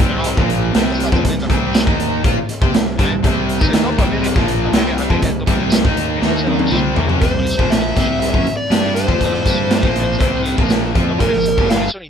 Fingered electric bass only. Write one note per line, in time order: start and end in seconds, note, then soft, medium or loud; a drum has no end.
0.00 0.35 C2 medium
0.37 0.72 A#1 medium
0.75 1.10 C2 medium
1.13 1.24 F2 medium
1.25 1.48 C2 medium
1.50 1.85 C2 medium
1.87 2.22 D#2 medium
2.24 2.36 A#2 medium
2.37 muted fingered electric bass stroke soft
2.62 2.73 C3 medium
2.74 2.97 C2 medium
2.99 3.11 G2 loud
3.12 3.23 C2 medium
3.24 3.59 C2 medium
3.61 3.96 D#2 medium
3.98 4.33 C2 medium
4.36 4.70 A#1 medium
4.72 5.07 C2 medium
5.10 5.22 F2 medium
5.23 5.46 C2 medium
5.48 5.82 C2 loud
5.85 6.20 D#2 medium
6.22 6.69 D#2 medium
6.72 6.95 C2 loud
6.97 7.09 D#2 loud
7.10 7.21 F#2 medium
7.22 7.33 C2 medium
7.34 7.57 C2 medium
7.59 7.94 A#1 medium
7.97 8.31 C2 medium
8.34 8.45 F#2 medium
8.45 muted fingered electric bass stroke soft
8.70 9.05 G2 medium
9.09 9.43 F2 medium
9.46 9.81 G2 medium
9.83 10.18 A#1 medium
10.20 10.55 C2 medium
10.58 10.93 A#1 medium
10.95 11.19 F2 medium
11.20 11.32 A#1 medium
11.33 11.56 A#1 medium
11.57 11.92 G1 medium